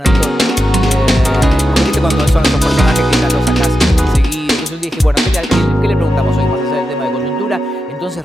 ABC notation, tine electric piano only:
X:1
M:4/4
L:1/8
Q:"Swing 16ths" 1/4=176
K:G#m
V:1 name="Tine electric piano"
[B,CFGA]6- [B,CFGA] [B,CFGA] | [CDEGB]6- [CDEGB] [CDEGB] | [B,DFGB]6- [B,DFGB] [B,DFGB] | z8 |
[B,CFGA]8- | [B,CFGA]8 |]